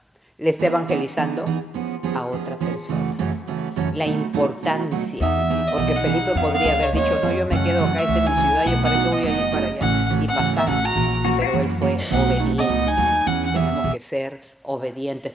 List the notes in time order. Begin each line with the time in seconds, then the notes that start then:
0.59 E3 B3 D#4 G#4
0.88 E3 B3 D#4 G#4
1.17 E3 B3 D#4 G#4
1.46 E3 B3 D#4 G#4
1.74 F3 B3 C#4 G#4
2.03 F3 B3 C#4 G#4
2.32 F3 B3 C#4 G#4
2.60 F3 B3 C#4 G#4
2.89 F#2 C#3 E3 A3 C#4 F#4
3.19 F#2 C#3 E3 A3 C#4 F#4
3.47 F#2 C#3 E3 A3 C#4 F#4
3.76 F#2 C#3 E3 A3 C#4 F#4
4.05 B2 F#3 A3 D#4 F#4
4.33 B2 F#3 A3 D#4 F#4
4.63 B2 F#3 A3 D#4 F#4
4.91 B2 F#3 A3 D#4 F#4
5.20 E2 E3 B3 D#4 G#4 E5
5.50 E3 B3 D#4 G#4
5.67 B3 D#5
5.78 B1 E3 B3 D#4 G#4
5.96 D#4 F#5
6.06 E3 B3 D#4 G#4
6.35 F2 F3 B3 C#4 G#4 F5
6.54 B3 F5
6.64 C#2 F3 B3 C#4 G#4
6.83 G#3 C#5
6.93 D#2 F3 G#3 B3 C#4 G#4 C#5
7.22 F2 F3 B3 C#4 G#4
7.51 F#2 C#3 E3 A3 C#4 F#4 F#5
7.79 C#3 E3 A3 C#4 F#4
7.98 A3 E5
8.07 C#2 C#3 E3 A3 C#4 F#4
8.26 E4 G#5
8.37 C#3 E3 A3 C#4 F#4
8.65 B1 B2 F#3 A3 B3 D#4 F#4 F#5
8.84 B3 F#5
8.94 B2 F#3 A3 D#4 F#4
9.13 B3 D#5
9.23 F#1 B2 F#3 A3 B3 D#4 F#4 D#5
9.52 B2 F#3 A3 D#4 F#4
9.80 A1 C#3 E3 A3 C#4 F#4 F#5
10.09 C#3 E3 A3 C#4 F#4
10.28 C#4 F#5
10.38 G#1 C#3 E3 A3 C#4 F#4
10.57 B3 E5
10.67 A1 C#3 E3 A3 C#4 F#4 F#5
10.85 F#4 A#5
10.95 A#1 E3 A#3 C#4 F#4 A#4
11.24 E3 A#3 C#4 F#4 A#4
11.42 F#4
11.53 F#2 E3 A#3 C#4 F#4 A#4
11.81 E3 A#3 C#4 F#4 A#4
12.10 B1 B2 F#3 A3 B3 D#4 F#4 F#5
12.39 B2 F#3 A3 D#4 F#4
12.58 B3 D#5
12.68 C#2 B2 F#3 A3 D#4 F#4
12.87 D#4 G#5
12.96 D#2 B2 F#3 A3 D#4 F#4
13.26 E2 E3 B3 C#4 G#4 F#5
13.44 C#4 F#5
13.55 E3 B3 C#4 G#4 E5
13.83 B1 E3 B3 C#4 G#4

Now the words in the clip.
le está evangelizando a otra persona. La importancia, porque Felipe podría haber dicho, no, yo me quedo acá, esta es mi ciudad, yo para qué voy a ir para allá y pasar. Pero él fue obediente. Tenemos que ser obedientes.